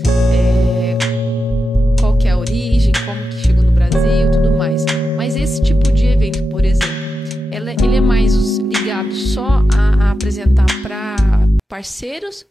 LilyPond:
<<
  \new Staff \with { instrumentName = "Tine electric piano" } { \time 4/4 \key bes \minor \tempo 4 = 62 <bes, bes aes' des''>1 | <ees bes g' des''>1 | <aes c' ges'>1 | }
  \new Staff \with { instrumentName = "Sub bass" } { \clef bass \time 4/4 \key bes \minor bes,,8. r8. f,,16 f,,8. aes,,16 aes,,16 r8 bes,,8 | ees,,8. r8. g,,16 g,,8. f,,16 f,,16 r4 | ees,,8. r8. aes,,16 aes,,8. c,16 c,16 r8 aes,,8 | }
  \new DrumStaff \with { instrumentName = "Drums" } \drummode { \time 4/4 <cymc hh>4 <hc hh>4 hh8 hh8 <hc hh>8 hh8 | hh4 <hc hh>4 hh8 hh8 <hc hh>8 hh8 | hh4 <hc hh>4 hh8 hh8 <hc hh>8 hh8 | }
>>